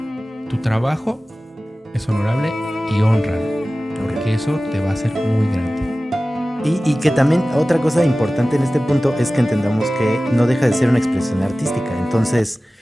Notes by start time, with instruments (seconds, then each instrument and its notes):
Already playing: nylon-string guitar C3, cello C4
0.17 nylon-string guitar A3
0.46 nylon-string guitar E3
0.74 nylon-string guitar A3
1.29 nylon-string guitar E3
1.57 nylon-string guitar A3
1.85 nylon-string guitar E3
2.11 nylon-string guitar A2 E4 C5, cello E4
2.38 nylon-string guitar A3
2.64 nylon-string guitar E3
2.89 nylon-string guitar A3
3.13 cello D4, nylon-string guitar A4 E5
3.40 nylon-string guitar E3
3.65 nylon-string guitar A3, cello C4
3.90 nylon-string guitar E3
4.15 nylon-string guitar A3 F4 D5, cello D4
4.40 nylon-string guitar E3
4.66 nylon-string guitar A3
4.91 nylon-string guitar E3
5.15 cello C4, nylon-string guitar A4 E5
5.40 nylon-string guitar A3
5.65 nylon-string guitar E3
5.88 nylon-string guitar A3
6.11 nylon-string guitar D3 B4 F5, cello B3
6.35 nylon-string guitar B3
6.58 nylon-string guitar F3, cello A3
6.83 nylon-string guitar B3
7.06 cello B3, nylon-string guitar G4 E5
7.31 nylon-string guitar F3
7.53 nylon-string guitar B3
7.76 nylon-string guitar F3
7.98 nylon-string guitar D3 F4 D5, cello D4
8.20 nylon-string guitar B3
8.43 nylon-string guitar F3, cello B3
8.65 nylon-string guitar B3
8.88 cello D4, nylon-string guitar D4 B4
9.12 nylon-string guitar F3
9.35 nylon-string guitar B3
9.58 nylon-string guitar F3
9.80 nylon-string guitar C3 E4 C5, cello E4
10.03 nylon-string guitar C4
10.26 nylon-string guitar A3, cello D4
10.49 nylon-string guitar C4
10.72 cello C4, nylon-string guitar A4 E5
10.95 nylon-string guitar A3
11.19 cello A3, nylon-string guitar C4
11.42 nylon-string guitar A3
11.65 nylon-string guitar D3 F4 D5, cello B3
11.89 nylon-string guitar B3
12.13 nylon-string guitar A3